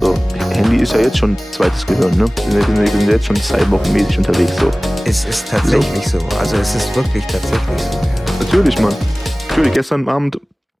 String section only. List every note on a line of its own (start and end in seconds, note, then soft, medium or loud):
0.00 1.39 F#3 medium
0.00 0.32 C#4 medium
0.00 0.32 G#4 medium
0.00 0.32 D#5 medium
0.06 1.39 C#5 medium
0.32 1.39 G#5 medium
0.90 2.53 D#4 medium
1.06 2.53 A#4 medium
1.14 2.53 F5 medium
2.13 4.25 G#4 medium
2.38 4.26 D#5 medium
2.58 3.41 A#5 medium
3.11 4.25 C#4 medium
3.85 5.32 F#3 medium
4.06 5.32 C#5 medium
4.14 5.32 G#5 medium
4.83 6.47 D#4 medium
5.12 6.47 F5 medium
5.17 6.47 A#4 medium
6.06 8.19 G#4 medium
6.25 8.19 D#5 medium
6.51 7.35 A#5 medium
7.04 8.19 C#4 medium
7.78 9.26 F#3 medium
8.04 9.26 C#5 medium
8.04 9.26 G#5 medium
8.77 9.76 D#4 medium
8.85 9.76 F5 medium
9.03 9.76 A#4 medium